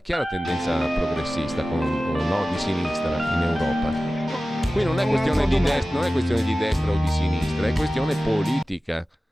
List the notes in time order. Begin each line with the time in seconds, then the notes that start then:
0.13 G5
0.47 F2 C3 F3 A3 C4 F4 A4
0.81 A3 C4 F4 D#5
0.85 F3
1.15 F3 A3 C4 D5
1.20 F4
1.49 F2 C3 F3 A3 C4 F4
1.82 F3 C5
1.86 A3 C4 F4
2.15 F4 D5
2.20 F3 A3 C4 A4
2.53 D#3 G3 A#3 D#4 G4
2.59 A#4
2.85 G4 D#5
2.90 A#3 D#4
3.20 D#3 F5
3.24 A#3 D#4 G4
3.56 G4 G5
3.60 D#3 A#3 D#4
3.92 D#3 A#3 D#4
3.97 G4
4.28 D#3 G3 D#4 G4 A#4
4.33 A#3
4.63 F1 F2 C3 F3 A3 C4 A4, kick, closed hi-hat
4.98 A4, closed hi-hat
5.30 F1 F3 A3 C4 F4 A4, closed hi-hat
5.67 F2 C3 F3 A3 C4 A4, cross-stick, closed hi-hat
6.01 C4, closed hi-hat
6.37 F3 A3 C4 A4, closed hi-hat
6.70 D#2 D#3 A#3 D#4 G4, kick, closed hi-hat
7.07 A#4, closed hi-hat
7.40 D#2 D#3 A#3 D#4 G4, closed hi-hat
7.76 D#3 A#3 D#4 G4 A#4, kick, cross-stick, closed hi-hat
8.11 G3, closed hi-hat
8.44 A#3 D#4 G4 A#4, closed hi-hat